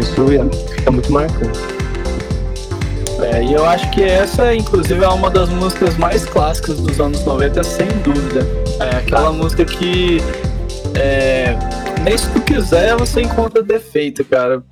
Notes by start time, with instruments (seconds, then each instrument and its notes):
Already playing: ambient pad F3 C5 G5
0.01 analog synth bass A1, tonewheel organ F3 C4 E4 A4, kalimba A4, open hi-hat, tambourine
0.17 synth arpeggio sound A4, kalimba A4, finger snap, closed hi-hat, tambourine
0.27 kalimba C5, kick, closed hi-hat, tambourine
0.42 analog synth bass F1, synth arpeggio sound F4, kalimba C5
0.52 kick, open hi-hat, tambourine
0.60 closed hi-hat
0.68 synth arpeggio sound C5, closed hi-hat, tambourine
0.78 finger snap, kick, closed hi-hat, tambourine
0.93 analog synth bass C2, synth arpeggio sound A4, tambourine
1.03 analog synth bass C2, open hi-hat, tambourine
1.18 analog synth bass A1, synth arpeggio sound F4, tambourine
1.28 analog synth bass G1, tonewheel organ G3 C4 F4 A4, ambient pad G4, kick, closed hi-hat, tambourine
1.44 synth arpeggio sound A4, closed hi-hat
1.54 open hi-hat, tambourine
1.68 synth arpeggio sound G4, ambient pad D5, finger snap, closed hi-hat, tambourine
1.80 ambient pad A5, finger snap, kick, closed hi-hat, tambourine
1.95 synth arpeggio sound F4, finger snap
2.05 analog synth bass C2, tonewheel organ G3 C4 F4 A4, kalimba C5, open hi-hat, tambourine
2.20 synth arpeggio sound A4, finger snap, closed hi-hat, tambourine
2.30 kick, closed hi-hat, tambourine
2.45 synth arpeggio sound G4
2.56 open hi-hat, tambourine
2.63 closed hi-hat
2.71 analog synth bass G2, synth arpeggio sound F4, closed hi-hat, tambourine
2.81 finger snap, kick, closed hi-hat, tambourine
2.96 synth arpeggio sound A4, tambourine
3.07 analog synth bass D1, kalimba D5, open hi-hat, tambourine
3.22 synth arpeggio sound G4, tambourine
3.31 analog synth bass G1, tonewheel organ F3 A#3 C4 A4, kalimba G5, kick, closed hi-hat, tambourine
3.47 synth arpeggio sound F4, kalimba G5, closed hi-hat
3.58 open hi-hat, tambourine
3.73 synth arpeggio sound A4, kalimba G5, finger snap, closed hi-hat, tambourine
3.83 finger snap, kick, closed hi-hat, tambourine
3.98 synth arpeggio sound G4, finger snap, tambourine
4.08 analog synth bass C2, tonewheel organ F3 A#3 C4 A4, open hi-hat, tambourine
4.23 synth arpeggio sound F4, finger snap, closed hi-hat, tambourine
4.34 kick, closed hi-hat, tambourine
4.49 analog synth bass G1, synth arpeggio sound A4
4.59 kick, open hi-hat, tambourine
4.67 closed hi-hat
4.74 analog synth bass G2, synth arpeggio sound G4, closed hi-hat, tambourine
4.85 finger snap, kick, closed hi-hat, tambourine
5.00 analog synth bass D2, synth arpeggio sound F4, tambourine
5.10 analog synth bass D2, tonewheel organ F3 A#3 C4 A4, kalimba F5, open hi-hat, tambourine
5.25 analog synth bass G1, synth arpeggio sound A4, tambourine
5.35 analog synth bass F1, tonewheel organ F3 C4 E4 A4, ambient pad F3, kick, closed hi-hat, crash, tambourine
5.49 ambient pad C5, synth arpeggio sound C5, closed hi-hat
5.61 open hi-hat, tambourine
5.76 synth arpeggio sound A4, finger snap, closed hi-hat, tambourine
5.86 finger snap, kick, closed hi-hat, tambourine
5.96 ambient pad G5
6.01 synth arpeggio sound F4, finger snap
6.11 analog synth bass A1, tonewheel organ F3 C4 E4 A4, kalimba C5, open hi-hat, tambourine
6.27 synth arpeggio sound C5, finger snap, closed hi-hat, tambourine
6.37 kick, closed hi-hat, tambourine
6.52 synth arpeggio sound A4
6.63 open hi-hat, tambourine
6.70 closed hi-hat
6.78 analog synth bass F2, synth arpeggio sound F4, closed hi-hat, tambourine
6.88 finger snap, kick, closed hi-hat, tambourine
7.03 synth arpeggio sound C5, tambourine
7.13 analog synth bass C2, kalimba D5, open hi-hat, tambourine
7.29 synth arpeggio sound A4, tambourine
7.38 analog synth bass F1, tonewheel organ F3 C4 E4 A4, kick, closed hi-hat, tambourine
7.54 synth arpeggio sound F4, closed hi-hat
7.64 kalimba D5, open hi-hat, tambourine
7.79 synth arpeggio sound C5, finger snap, closed hi-hat, tambourine
7.90 finger snap, kick, closed hi-hat, tambourine
8.05 synth arpeggio sound A4, finger snap
8.15 analog synth bass A1, tonewheel organ F3 C4 E4 A4, kalimba A4, open hi-hat, tambourine
8.30 synth arpeggio sound F4, kalimba A4, finger snap, closed hi-hat, tambourine
8.41 kalimba C5, kick, closed hi-hat, tambourine
8.56 analog synth bass F1, synth arpeggio sound C5, kalimba C5
8.66 kick, open hi-hat, tambourine
8.74 closed hi-hat
8.81 synth arpeggio sound A4, closed hi-hat, tambourine
8.91 finger snap, kick, closed hi-hat, tambourine
9.06 analog synth bass C2, synth arpeggio sound F4, tambourine
9.17 analog synth bass C2, open hi-hat, tambourine
9.32 analog synth bass A1, synth arpeggio sound C5, tambourine
9.41 analog synth bass G1, tonewheel organ G3 C4 F4 A4, ambient pad G4, kick, closed hi-hat, tambourine
9.57 synth arpeggio sound G4, closed hi-hat
9.68 open hi-hat, tambourine
9.83 synth arpeggio sound F4, ambient pad D5, finger snap, closed hi-hat, tambourine
9.93 finger snap, kick, closed hi-hat, tambourine
10.08 synth arpeggio sound A4, finger snap
10.18 analog synth bass C2, tonewheel organ G3 C4 F4 A4, kalimba C5, open hi-hat, tambourine
10.34 synth arpeggio sound G4, ambient pad A5, finger snap, closed hi-hat, tambourine
10.44 kick, closed hi-hat, tambourine
10.59 synth arpeggio sound F4
10.69 open hi-hat, tambourine
10.77 closed hi-hat
10.84 analog synth bass G2, synth arpeggio sound A4, closed hi-hat, tambourine
10.95 finger snap, kick, closed hi-hat, tambourine
11.10 synth arpeggio sound G4, tambourine
11.20 analog synth bass D1, kalimba D5, open hi-hat, tambourine
11.35 synth arpeggio sound F4, tambourine
11.45 analog synth bass G1, tonewheel organ F3 A#3 C4 A4, kalimba G5, kick, closed hi-hat, tambourine
11.61 synth arpeggio sound A4, kalimba G5, closed hi-hat
11.71 open hi-hat, tambourine
11.86 synth arpeggio sound G4, kalimba G5, finger snap, closed hi-hat, tambourine
11.97 finger snap, kick, closed hi-hat, tambourine
12.12 synth arpeggio sound F4, finger snap, tambourine
12.21 analog synth bass C2, tonewheel organ F3 A#3 C4 A4, open hi-hat, tambourine
12.37 synth arpeggio sound A4, finger snap, closed hi-hat, tambourine
12.47 kick, closed hi-hat, tambourine
12.62 analog synth bass G1, synth arpeggio sound G4, tambourine
12.73 synth arpeggio sound D4, kick, open hi-hat, tambourine
12.80 closed hi-hat
12.88 synth arpeggio sound A#4, closed hi-hat, tambourine
12.98 analog synth bass D1, finger snap, kick, closed hi-hat, tambourine
13.13 analog synth bass A#1, synth arpeggio sound D4, tambourine
13.23 analog synth bass D2, tonewheel organ F3 A#3 C4 A4, kalimba F5, open hi-hat, tambourine
13.39 synth arpeggio sound A4, tambourine